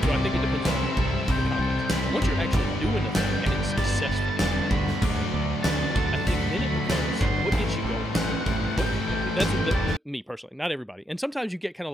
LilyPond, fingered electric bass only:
\new Staff \with { instrumentName = "Fingered electric bass" } { \clef bass \time 4/4 \key c \lydian \tempo 4 = 96 c,8 c,8 c,8 c,8 c,8 c,8 c,8 fis,,8 | g,,8 g,,8 g,,8 g,,8 g,,8 g,,8 e,,8 d,8 | d,8 d,8 d,8 d,8 d,8 d,8 d,8 g,,8 | a,,8 a,,8 a,,8 a,,8 a,,8 a,,8 g,,8 e,,8 | }